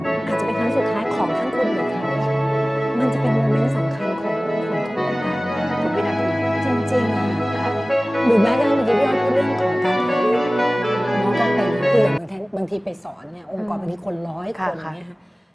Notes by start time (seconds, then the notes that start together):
0.03 A1 A2 A3 C#4 E4 C#5 E5 A5 C#6
0.17 A3 A4 E5
0.28 A3 C#4 B4 C#5 E5 A5 B5
0.42 A3 A4 E5
0.53 A3 C#4 C#5 E5 A5
0.65 A3 A4 E5
0.78 A3 C#4 A4 C#5 E5 A5
0.90 A3 A4 E5
1.03 B1 B2 B3 D4 E4 G#4 D5 E5 G#5
1.15 D4 D5 E5
1.27 B3 E4 F#4 D5 E5 F#5
1.39 D4 D5 E5
1.51 B3 D4 E4 D5 E5
1.64 D4 D5 E5
1.77 B3 E4 G#4 D5 E5 G#5
1.89 D4 D5 E5
2.00 C#2 C#3 A3 C#4 E4 A4 E5 A5 C#6
2.14 C#4 C#5 A5
2.26 A3 E4 E5 C#6
2.38 C#4 C#5 A5
2.51 A3 E4 E5 C#6
2.62 C#4 C#5 A5
2.75 A3 E4 E5 C#6
2.87 C#4 C#5 A5
3.00 A3 E4 E5 C#6
3.12 C#4 C#5 A5
3.24 A3 E4 F#4 E5 F#5 C#6
3.37 C#4 C#5 A5
3.49 A3 D4 E4 D5 E5 C#6
3.61 C#4 C#5 A5
3.73 A3 E4 E5 C#6
3.86 C#4 C#5 A5
3.98 E1 E2 G#3 B3 E4 B4 E5 B5
4.10 B3 B4 G#5
4.22 G#3 A4 E5 A5 B5
4.26 E5
4.34 B3 B4 G#5
4.46 G#3 E5 B5
4.58 B3 B4 G#5
4.72 G#3 G#4 E5 G#5 B5
4.83 B3 B4 G#5
4.96 F#1 F#2 A3 B3 D#4 F#4 D#5 F#5 B5
5.07 B3 F#5 A5
5.19 A3 B3 D#4 D#5 B5
5.32 B3 F#5 A5
5.43 A3 B3 C#4 C#5 D#5 B5
5.56 B3 F#5 A5
5.67 A3 B3 D#4 D#5 B5
5.80 B3 F#5 A5
5.91 G#1 G#2 G#3 B3 E4 E5 G#5
6.05 B3 G#5 B5
6.17 G#3 B3 E5 G#5
6.30 B3 G#5 B5
6.42 G#3 B3 E5 G#5
6.54 B3 G#5 B5
6.66 G#3 B3 E5 G#5
6.78 B3 G#5 B5
6.91 G#3 B3 E5 G#5
7.02 B3 G#5 B5
7.14 G#3 B3 E5 G#5
7.28 B3 G#5 B5
7.39 G#3 B3 E5 G#5
7.53 B3 G#5 B5
7.64 G#3 B3 E5 G#5
7.78 B3 G#5 B5
7.89 A1 A2 C#4 E4 C#5 E5 C#6
8.02 C#4 C#5 A5
8.13 C#4 E4 B4 E5 B5 C#6
8.26 C#4 C#5 A5
8.38 C#4 E4 E5 C#6
8.51 C#4 C#5 A5
8.62 C#4 E4 A4 E5 A5 C#6
8.75 C#4 C#5 A5
8.86 A3 C#4 F#4 G#4 C#5 F#5 G#5 A5
8.98 C#4 A4 F#5
9.11 A3 C#4 F#4 C#5 F#5 A5
9.24 C#4 A4 F#5
9.35 A3 C#4 E4 C#5 E5 F#5 A5
9.48 C#4 A4 F#5
9.59 A3 C#4 F#4 C#5 F#5 A5
9.73 C#4 A4 F#5
9.84 B1 B2 D4 D5 F#5 B5 D6
9.96 B3 B4 F#5
10.08 D4 C#5 D5 F#5 B5 C#6
10.20 B3 B4 F#5
10.32 D4 A4 D5 F#5 A5 B5
10.36 D4
10.45 B3 B4 F#5
10.57 D4 B4 D5 F#5 B5
10.70 B3 B4 F#5
10.82 G#3 D4 G#4 A4 D5 G#5 A5 B5
10.94 B3 B4 G#5
11.06 G#3 D4 G#4 D5 G#5 B5
11.19 B3 B4 G#5
11.31 G#3 D4 E4 D5 E5 G#5 B5
11.45 B3 B4 G#5
11.56 G#3 D4 F#4 D5 F#5 G#5 B5
11.70 B3 B4 G#5
11.80 C#2 C#3 C#4 A4 C#5 E5 A5 C#6
11.95 A3 C#5 A5
12.05 C#4 B4 E5 B5 C#6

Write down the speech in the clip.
อาจจะเป็นครั้งสุดท้ายของทั้งคุณหรือเขาอะใช่มันจะเป็นโมเมนต์สำคัญของของทุกโอกาสเลย ทุกวินาทีจริง ๆ ค่ะค่ะหรือแม้กระทั่งเมื่อกี้พี่อ้อยพูดเรื่องของการถ่ายรูปง้อก็เป็นค่ะ คืออย่างบางทีบางทีไปสอนเนี่ยองค์กรอืมบางทีคนร้อยคค่ะนอค่ะย่างเงี้ยค่ะ